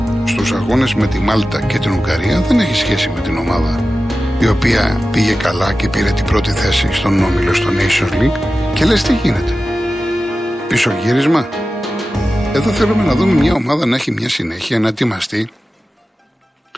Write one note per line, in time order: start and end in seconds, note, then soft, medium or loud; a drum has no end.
0.00 0.66 G#2 medium
0.00 0.66 D#3 medium
0.00 0.72 A#3 medium
0.00 0.07 C4 medium
0.00 0.07 D#4 medium
0.00 0.39 G#4 medium
0.00 2.22 C5 medium
0.00 2.22 D#5 medium
0.00 2.22 G#5 medium
0.00 2.21 D#6 medium
0.07 0.33 G#1 medium
0.07 0.36 C4 medium
0.07 0.36 D#4 medium
0.07 0.37 A#4 medium
0.07 closed hi-hat medium
0.38 0.64 G#1 medium
0.38 0.68 C4 medium
0.38 0.68 D#4 medium
0.38 0.68 G#4 medium
0.38 snare medium
0.38 closed hi-hat medium
0.69 0.95 G#1 medium
0.69 1.94 G#3 medium
0.69 0.99 C4 medium
0.69 0.99 D#4 medium
0.69 0.99 G#4 medium
0.69 closed hi-hat medium
1.00 1.26 G#1 medium
1.00 1.29 C4 medium
1.00 1.29 D#4 medium
1.00 1.29 G#4 medium
1.00 kick loud
1.00 snare soft
1.00 closed hi-hat medium
1.16 snare soft
1.31 1.57 G#1 medium
1.31 1.60 C4 medium
1.31 1.60 D#4 medium
1.31 1.60 G#4 medium
1.31 closed hi-hat medium
1.47 high tom medium
1.62 1.88 G#1 medium
1.62 1.91 C4 loud
1.62 1.91 D#4 medium
1.62 1.91 G#4 loud
1.62 closed hi-hat medium
1.62 mid tom medium
1.78 closed hi-hat soft
1.93 2.18 G#1 medium
1.93 2.22 C4 medium
1.93 2.22 D#4 medium
1.93 2.22 G#4 medium
1.93 closed hi-hat medium
1.93 floor tom medium
2.08 floor tom medium
2.24 2.75 G#1 medium
2.24 3.13 G#2 medium
2.24 2.53 A#3 medium
2.24 2.53 C#4 medium
2.24 3.14 D#4 loud
2.24 2.53 G#4 medium
2.24 12.11 A#4 medium
2.24 7.15 F5 medium
2.24 4.69 G#5 medium
2.24 7.15 C#6 medium
2.24 kick medium
2.24 closed hi-hat medium
2.24 crash medium
2.55 2.84 A#3 medium
2.55 2.84 C#4 medium
2.55 2.84 G#4 medium
2.55 closed hi-hat medium
2.85 3.11 G#1 medium
2.85 3.15 A#3 medium
2.85 3.15 C#4 medium
2.85 3.15 G#4 medium
2.85 snare medium
2.85 closed hi-hat medium
3.16 3.42 A#1 medium
3.16 3.45 A#3 medium
3.16 3.45 C#4 medium
3.16 3.31 C#4 medium
3.16 3.46 G#4 medium
3.16 kick medium
3.16 closed hi-hat medium
3.46 3.73 G#1 medium
3.46 3.76 A#3 medium
3.46 4.12 A#3 medium
3.46 3.76 C#4 medium
3.46 3.76 D#4 medium
3.46 kick loud
3.46 closed hi-hat medium
3.63 snare soft
3.78 4.04 G#1 medium
3.78 4.07 A#3 medium
3.78 4.07 C#4 medium
3.78 4.07 G#4 medium
3.78 kick medium
3.78 closed hi-hat medium
4.09 4.35 C2 medium
4.09 4.38 A#3 medium
4.09 4.73 C4 medium
4.09 4.38 C#4 medium
4.09 4.38 G#4 medium
4.09 snare loud
4.09 closed hi-hat medium
4.40 4.66 G1 medium
4.40 4.69 A#3 medium
4.40 4.69 C#4 medium
4.40 4.69 G#4 medium
4.40 kick medium
4.40 closed hi-hat medium
4.71 5.22 G#1 loud
4.71 5.60 G#2 medium
4.71 5.00 A#3 medium
4.71 5.35 A#3 medium
4.71 5.00 C#4 medium
4.71 5.00 G#4 medium
4.71 7.17 G5 medium
4.71 kick medium
4.71 closed hi-hat medium
5.01 5.31 A#3 medium
5.01 5.31 C#4 medium
5.01 5.31 G#4 medium
5.01 closed hi-hat medium
5.33 5.59 G#1 medium
5.33 6.88 G#3 medium
5.33 5.62 A#3 medium
5.33 5.62 C#4 medium
5.33 5.62 A#4 medium
5.33 snare medium
5.33 closed hi-hat medium
5.63 5.89 A#1 medium
5.63 5.92 A#3 medium
5.63 5.92 C#4 medium
5.63 5.93 G#4 medium
5.63 closed hi-hat medium
5.94 6.21 G#1 medium
5.94 6.23 A#3 medium
5.94 6.23 C#4 medium
5.94 6.24 G#4 loud
5.94 kick loud
5.94 closed hi-hat medium
6.11 snare soft
6.24 6.51 G#1 medium
6.24 6.54 A#3 medium
6.24 6.54 C#4 medium
6.24 6.55 A#4 medium
6.24 kick medium
6.24 closed hi-hat medium
6.56 6.82 C2 medium
6.56 6.85 A#3 loud
6.56 6.86 C#4 loud
6.56 6.86 G#4 loud
6.56 snare loud
6.56 closed hi-hat medium
6.87 7.13 G1 medium
6.87 7.17 A#3 medium
6.87 7.17 C#4 medium
6.87 7.17 D#4 medium
6.87 closed hi-hat medium
7.19 7.70 G#1 medium
7.19 8.08 G#2 medium
7.19 7.48 A#3 medium
7.19 7.48 D#4 medium
7.19 7.48 F4 medium
7.19 8.08 F4 loud
7.19 12.11 D#5 medium
7.19 12.11 F5 medium
7.19 12.11 D#6 medium
7.19 kick medium
7.19 closed hi-hat medium
7.49 7.79 A#3 medium
7.49 7.79 D#4 medium
7.49 7.79 F4 medium
7.49 closed hi-hat medium
7.80 8.06 G#1 medium
7.80 8.10 A#3 medium
7.80 8.10 D#4 medium
7.80 8.10 G4 medium
7.80 snare loud
7.80 closed hi-hat medium
8.11 8.37 A#1 medium
8.11 8.40 A#3 medium
8.11 8.40 D#4 medium
8.11 9.01 D#4 loud
8.11 8.41 F4 medium
8.11 kick medium
8.11 closed hi-hat medium
8.42 8.68 G#1 medium
8.42 8.71 A#3 medium
8.42 8.71 D#4 medium
8.42 8.72 G4 loud
8.42 kick loud
8.42 closed hi-hat medium
8.58 snare soft
8.73 8.99 G#1 medium
8.73 9.03 A#3 medium
8.73 9.03 D#4 medium
8.73 9.03 F4 medium
8.73 kick medium
8.73 closed hi-hat medium
9.04 9.30 A#1 medium
9.04 9.34 A#3 loud
9.04 9.34 D#4 loud
9.04 9.34 F4 loud
9.04 snare loud
9.04 closed hi-hat medium
9.35 9.61 G1 medium
9.35 9.65 A#3 medium
9.35 9.65 D#4 medium
9.35 11.18 F4 loud
9.35 9.65 G#4 medium
9.35 kick medium
9.35 open hi-hat medium
9.66 10.56 G#2 medium
9.66 9.95 A#3 medium
9.66 9.95 D#4 medium
9.66 9.96 G#4 medium
9.97 10.26 A#3 medium
9.97 10.26 D#4 medium
9.97 10.26 F4 medium
10.28 10.57 A#3 medium
10.28 10.57 D#4 medium
10.28 10.57 G#4 medium
10.59 10.88 A#3 medium
10.59 10.88 D#4 medium
10.59 10.88 F4 medium
10.90 11.19 A#3 loud
10.90 11.19 D#4 loud
10.90 11.20 F4 loud
11.21 11.50 A#3 medium
11.21 11.51 D#4 medium
11.21 11.51 F4 medium
11.52 11.82 G#3 medium
11.52 11.81 A#3 loud
11.52 11.81 D#4 loud
11.52 11.81 G#4 loud
11.52 snare medium
11.83 12.13 G#3 medium
11.83 12.12 A#3 medium
11.83 12.12 D#4 medium
11.83 12.13 F4 medium
11.83 snare medium
11.99 snare medium
12.14 12.40 G#1 loud
12.14 13.03 G#2 medium
12.14 13.10 G#3 medium
12.14 12.43 A#3 medium
12.14 12.43 C#4 medium
12.14 13.55 F4 medium
12.14 12.44 G#4 loud
12.14 13.55 A#4 medium
12.14 13.55 F5 medium
12.14 13.55 G#5 medium
12.14 13.55 C#6 medium
12.14 kick medium
12.14 crash medium
12.14 ride medium
12.45 12.71 G#1 medium
12.45 12.74 A#3 medium
12.45 12.74 C#4 medium
12.45 12.74 G#4 loud
12.45 ride medium
12.76 13.02 G#1 loud
12.76 13.05 A#3 medium
12.76 13.06 C#4 medium
12.76 13.06 G#4 medium
12.76 snare loud
12.76 ride medium
13.07 13.33 G#1 medium
13.07 13.36 A#3 medium
13.07 13.55 A#3 medium
13.07 13.36 C#4 medium
13.07 13.37 D#4 medium
13.07 ride soft
13.38 13.55 G#1 medium
13.38 13.55 A#3 medium
13.38 13.55 C#4 medium
13.38 13.55 G#4 medium
13.38 kick loud
13.38 ride medium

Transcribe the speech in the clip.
στους αγώνες με τη Μάλτα και την Ουγγαρία δεν έχει σχέση με την ομάδα η οποία πήγε καλά και πήρε την πρώτη θέση στον Όμιλο στο Nations League και λες τι γίνεται; Πισωγύρισμα. Εδώ θέλουμε να δούμε μια ομάδα να έχει μια συνέχεια, να ετοιμαστεί,